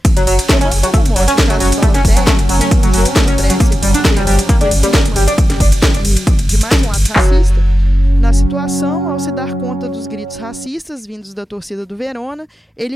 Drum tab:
RD |xxxxxxxxxxxxxxxx|xxxx-xxxxxxxxxxx|xxxxxxxxxxxxxxxx|xxxxxxxxxxxxxxxx|
HH |xxoxxxoxxxoxxxox|xxoxxxoxxxoxxxox|xxoxxxoxxxoxxxox|xxoxxxoxxxoxxxox|
CP |----------------|----------------|----------------|----------------|
SD |----o-------o---|-o--o-------o---|----o-------o---|-o--o-------o---|
BD |o---o---o---o---|o-o-o---o---o---|o---o---o---o---|o-o-o---o---o---|

RD |----------------|----------------|
HH |----------------|----------------|
CP |x---------------|----------------|
SD |----------------|----------------|
BD |o---------------|----------------|